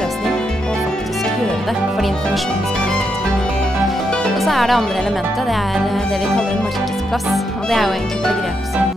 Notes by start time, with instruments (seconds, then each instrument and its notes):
0.00 upright bass A1, steel-string acoustic guitar A2, resonator guitar played with a steel bar C4, fiddle C5
0.23 steel-string acoustic guitar D3 A3 D4 F#4, mandolin A3 F#4 D5 A5
0.37 resonator guitar played with a steel bar B3, fiddle B4
0.49 upright bass D2, steel-string acoustic guitar D3, resonator guitar played with a steel bar A3, fiddle A4
0.61 resonator guitar played with a steel bar B3, fiddle B4
0.73 steel-string acoustic guitar D3 A3 D4 F#4, mandolin A3 F#4 D5 A5, resonator guitar played with a steel bar A3, fiddle A4
0.86 resonator guitar played with a steel bar G3, steel-string acoustic guitar D4 F#4, fiddle G4
0.98 upright bass A1, steel-string acoustic guitar A2, resonator guitar played with a steel bar F#3, fiddle F#4
1.11 resonator guitar played with a steel bar G3, fiddle G4
1.24 steel-string acoustic guitar D3 A3 D4 F#4, resonator guitar played with a steel bar A3, mandolin A3 F#4 D5 A5, fiddle A4
1.36 resonator guitar played with a steel bar B3, fiddle B4
1.49 upright bass G1, steel-string acoustic guitar G2, five-string banjo G3
1.63 five-string banjo B3
1.74 steel-string acoustic guitar D3 G3 B3 G4, mandolin B3 G4 D5 G5, five-string banjo D4
1.88 five-string banjo G3
1.99 upright bass D2, steel-string acoustic guitar D3, five-string banjo B3, resonator guitar played with a steel bar D4, fiddle D5
2.12 five-string banjo D4, resonator guitar played with a steel bar D#4, fiddle D#5
2.24 steel-string acoustic guitar D3 G3 B3 G4, five-string banjo G3, mandolin B3 G4 D5 G5, resonator guitar played with a steel bar E4, fiddle E5
2.37 five-string banjo B3, steel-string acoustic guitar B3 G4, resonator guitar played with a steel bar F#4, fiddle F#5
2.49 upright bass G1, steel-string acoustic guitar G2, five-string banjo B3, resonator guitar played with a steel bar G4, fiddle G5
2.62 five-string banjo G3, resonator guitar played with a steel bar B4, fiddle B5
2.74 upright bass G1, steel-string acoustic guitar D3 G3 B3 G4, mandolin B3 G4 D5 G5, five-string banjo D4, resonator guitar played with a steel bar D5, fiddle D6
2.88 five-string banjo G3, resonator guitar played with a steel bar C5, fiddle C6
3.00 upright bass A1, steel-string acoustic guitar D3, five-string banjo B3, resonator guitar played with a steel bar B4, fiddle B5
3.12 five-string banjo D4
3.23 upright bass B1, steel-string acoustic guitar D3 G3 B3 G4, mandolin B3 G4 D5 G5, five-string banjo G4, resonator guitar played with a steel bar A4, fiddle A5
3.37 five-string banjo B3, resonator guitar played with a steel bar F#4, fiddle F#5
3.49 upright bass C2, steel-string acoustic guitar C3, five-string banjo G3, resonator guitar played with a steel bar G4, fiddle G5
3.62 five-string banjo E4, resonator guitar played with a steel bar F#4, fiddle F#5
3.73 steel-string acoustic guitar E3 G3 C4 E4, five-string banjo G3, mandolin C4 E4 C5 G5, resonator guitar played with a steel bar D4, fiddle D5
3.87 five-string banjo C4, resonator guitar played with a steel bar F#4, fiddle F#5
3.99 upright bass G2, steel-string acoustic guitar G2, five-string banjo E4, resonator guitar played with a steel bar G4, fiddle G5
4.12 five-string banjo G4, resonator guitar played with a steel bar B4, fiddle B5
4.24 steel-string acoustic guitar E3 G3 C4 E4, five-string banjo G3, mandolin C4 E4 C5 G5, resonator guitar played with a steel bar A4, fiddle A5
4.36 five-string banjo E3, steel-string acoustic guitar C4 E4, resonator guitar played with a steel bar G4, fiddle G5
4.49 upright bass D2, steel-string acoustic guitar D3, five-string banjo D4, resonator guitar played with a steel bar F#4, fiddle F#5
4.62 five-string banjo A3
4.73 steel-string acoustic guitar D3 A3 D4 F#4, mandolin A3 F#4 D5 A5, five-string banjo D4
4.87 five-string banjo A3, resonator guitar played with a steel bar E4, fiddle E5
4.99 upright bass A1, steel-string acoustic guitar B2, resonator guitar played with a steel bar D4, five-string banjo D4, fiddle D5
5.12 five-string banjo D4
5.23 steel-string acoustic guitar A2, mandolin A3 F#4 D5 A5, five-string banjo D4
5.37 five-string banjo D4
5.49 upright bass G1, steel-string acoustic guitar G2
5.73 steel-string acoustic guitar D3 G3 B3 G4, five-string banjo G3 B3 D4, mandolin B3 G4 D5 G5
5.99 upright bass D2, steel-string acoustic guitar D3, fiddle G5, resonator guitar played with a steel bar G5
6.23 steel-string acoustic guitar D3 G3 B3 G4, five-string banjo G3 B3 D4, mandolin B3 G4 D5 G5
6.36 steel-string acoustic guitar B3 G4, resonator guitar played with a steel bar E5, fiddle E5
6.49 upright bass G1, steel-string acoustic guitar G2, fiddle D5, resonator guitar played with a steel bar D5
6.62 fiddle C5, resonator guitar played with a steel bar C5
6.74 steel-string acoustic guitar D3 G3 B3 G4, five-string banjo G3 B3 D4, mandolin B3 G4 D5 G5, fiddle B4, resonator guitar played with a steel bar B4
6.87 fiddle B4, resonator guitar played with a steel bar B4
6.99 upright bass D2, steel-string acoustic guitar D3
7.24 steel-string acoustic guitar D3 G3 B3 G4, five-string banjo G3 B3 D4, mandolin B3 G4 D5 G5
7.48 upright bass D2, steel-string acoustic guitar D3
7.62 resonator guitar played with a steel bar E5, fiddle E5
7.73 steel-string acoustic guitar D3 A3 D4 F#4, mandolin A3 F#4 D5 A5, five-string banjo A3 D4, fiddle D5, resonator guitar played with a steel bar D5
7.86 resonator guitar played with a steel bar B4, fiddle B4
7.98 upright bass A1, steel-string acoustic guitar A2, resonator guitar played with a steel bar A4, fiddle A4
8.11 resonator guitar played with a steel bar D5, fiddle D5
8.22 steel-string acoustic guitar D3 A3 D4 F#4, mandolin A3 F#4 D5 A5, five-string banjo A3 D4, resonator guitar played with a steel bar F#5, fiddle F#5
8.36 resonator guitar played with a steel bar G5, fiddle G5
8.48 upright bass C2, steel-string acoustic guitar C3
8.73 steel-string acoustic guitar E3 G3 C4 E4, five-string banjo G3 C4 E4, mandolin C4 E4 C5 G5